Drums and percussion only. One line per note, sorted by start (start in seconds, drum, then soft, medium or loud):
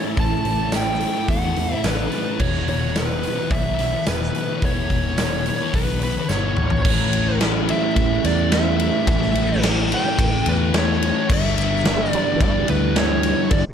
0.17 kick loud
0.17 open hi-hat medium
0.45 open hi-hat medium
0.72 snare loud
0.72 open hi-hat medium
0.72 tambourine medium
1.00 open hi-hat medium
1.28 kick loud
1.28 open hi-hat medium
1.56 open hi-hat medium
1.84 snare loud
1.84 open hi-hat medium
1.84 tambourine medium
2.12 open hi-hat medium
2.40 kick loud
2.40 crash loud
2.54 snare soft
2.68 open hi-hat medium
2.95 snare loud
2.95 open hi-hat medium
2.95 tambourine medium
3.23 open hi-hat medium
3.50 kick loud
3.50 open hi-hat medium
3.79 snare soft
3.79 open hi-hat medium
4.06 snare loud
4.06 open hi-hat medium
4.06 tambourine medium
4.35 open hi-hat medium
4.62 kick loud
4.62 open hi-hat medium
4.90 kick medium
4.90 open hi-hat medium
5.18 snare loud
5.18 open hi-hat medium
5.18 tambourine medium
5.46 open hi-hat medium
5.74 kick loud
5.74 open hi-hat medium
6.02 open hi-hat medium
6.29 snare medium
6.29 tambourine loud
6.57 mid tom medium
6.70 floor tom medium
6.85 kick loud
6.85 crash loud
7.13 ride medium
7.41 snare loud
7.41 ride loud
7.69 ride medium
7.96 kick loud
7.96 ride loud
8.24 snare soft
8.24 ride medium
8.52 snare loud
8.52 ride loud
8.79 ride medium
9.07 kick loud
9.07 ride loud
9.22 snare soft
9.35 ride medium
9.63 snare loud
9.63 ride loud
9.92 ride medium
10.19 kick loud
10.19 ride loud
10.46 ride medium
10.74 snare loud
10.74 ride loud
11.02 ride medium
11.30 kick loud
11.30 crash loud
11.44 snare soft
11.58 ride medium
11.85 snare loud
11.85 ride loud
12.13 ride medium
12.41 kick loud
12.41 ride loud
12.68 ride medium
12.96 snare loud
12.96 ride loud
13.23 ride medium
13.51 kick loud
13.51 ride loud